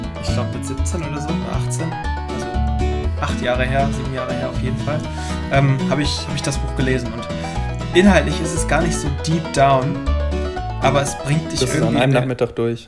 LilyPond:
<<
  \new Staff \with { instrumentName = "Mandolin" } { \time 4/4 \key e \mixolydian \tempo 4 = 239 r8 d''8 fis''8 r2 r8 | r8 fis''8 dis''8 r4. b''8 gis''8 | a''8 fis''8 d''8 fis''2~ fis''8 | r8 cis''8 e''8 r2 r8 |
r8 d''8 fis''8 r2 r8 | r8 fis''8 dis''8 r4. b''8 gis''8 | b'8 a'8 gis'8 gis'2~ gis'16 r16 | r8 d''8 e''8 g''8 gis''8 b'8 e''8 gis''8 |
fis''8 e''8 cis''8 c''8 b'8 gis'8 fis'8 a'8 | gis'8 b'8 cis''8 ais'8 b'4. cis''8 | d''8 cis''8 d''8 e''8 fis''8 a'8 d''8 fis''8 | gis''8 e''8 r4 d''8 e''4. | }
  \new Staff \with { instrumentName = "Five-string banjo" } { \time 4/4 \key e \mixolydian <e e' a'>8 a8 e'8 e'8 a8 a'8 e'8 a'8 | dis'4 a'8 dis'8 b8 dis'8 fis'8 b8 | d'8 fis'8 a'8 d'8 a8 d'8 fis'8 a8 | e'8 a8 e8 e'8 e'8 a8 e'8 a8 |
e'8 a8 e8 e'8 e'8 a8 e'8 a8 | dis'8 fis'8 a'8 dis'8 b8 dis'8 fis'8 b8 | b8 e'8 e'8 e'8 b8 e'8 e'8 e'8 | e'8 b8 e'8 e'8 b8 e'8 e'8 b8 |
a8 fis'8 a'8 a8 a'8 fis'8 d'8 a'8 | b8 e'8 e'8 e'8 b8 e'8 e'8 e'8 | a8 d'8 fis'8 d'8 a8 fis'8 a'8 fis'8 | b8 e'8 e'8 e'8 e'8 e'8 e'8 e'8 | }
  \new Staff \with { instrumentName = "Steel-string acoustic guitar" } { \time 4/4 \key e \mixolydian << { r4 <e a b e'>8 <b e'>8 r2 | r4 <fis b dis' b'>4 r2 | r4 <d a d' fis'>8 <d' fis'>8 r4 <d a d' fis'>4 | r4 <e a b e'>8 <b e'>8 r4 <e a b e'>4 |
r4 <e a b e'>8 <b e'>8 r4 <e a b e'>8 <b e'>8 | r4 <fis b dis' b'>4 r4 <fis b dis' b'>8 <dis' b'>8 | r4 <e gis b e'>4 r4 <e gis b e'>8 <b e'>8 | r4 <e gis b e'>4 r4 <e gis b e'>8 <b e'>8 |
r4 <d a d' fis'>8 <d' fis'>8 r4 <d a d' fis'>8 <d' fis'>8 | r4 <e gis b e'>8 <b e'>8 r2 | r4 <d a d' fis'>8 <d' fis'>8 r4 <d a d' fis'>8 <d' fis'>8 | r4 <e gis b e'>8 <b e'>8 r4 <e gis b e'>8 <b e'>8 | } \\ { e,2 cis4 d4 | dis2 b,4 dis4 | d2 a,2 | e,2 a,2 |
e,2 a,2 | dis2 fis2 | e,2 b,2 | e,2 b,2 |
d2 a,2 | e,2 b,4 cis4 | d2 a,2 | e,2 b,2 | } >> }
  \new Staff \with { instrumentName = "Upright bass" } { \clef bass \time 4/4 \key e \mixolydian e,4 gis,4 fis,4 e,4 | dis,2 b,2 | d,2 cis,4 d,4 | e,2 b,,2 |
e,2 b,,2 | dis,2 b,2 | e,2 b,,2 | e,2 b,,2 |
d,2 a,,2 | e,2 b,,2 | d,2 a,,2 | e,2 b,,2 | }
>>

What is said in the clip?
ich glaube mit 17 oder so oder 18, also acht Jahre her, sieben Jahre her auf jeden Fall, ähm, habe ich, hab ich das Buch gelesen. Und inhaltlich ist es gar nicht so deep down, aber es bringt dich das irgendwie. Ist an einem Nachmittag durch.